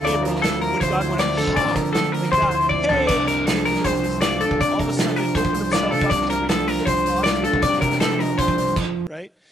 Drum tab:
CC |----------------|----------------|x---------------|----------------|
HH |x-x-xxoxxxxxxxx-|xxxxxxoxxxxx----|x-x-xxoxxxxxxxx-|xxxxxxoxxxxxx-ox|
SD |---oo-------o---|-o--o--o--------|----o-oo----o---|----o-------o---|
FT |----------------|--------------o-|----------------|----------------|
BD |--------o------o|o-o-----oo--o---|o-------o------o|o-o-----oo-----o|

CC |----------------|------------x---|
HH |x-x-xxoxxxxxxxx-|x-xxxxoxxxxx----|
SD |-o--o--o----o---|-o-oo-----------|
FT |----------------|----------------|
BD |o-------o------o|o-o-----oo--o---|